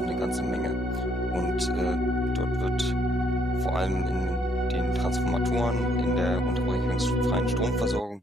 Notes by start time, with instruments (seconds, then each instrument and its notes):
Already playing: synth drone B1 B2, synth texture F#4 F#5
5.08 synth drone B1 B2, synth texture B3 B4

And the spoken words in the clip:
eine ganze Menge. Und äh, dort wird vor allem in den Transformatoren, in der unterbrechungsfreien Stromversorgung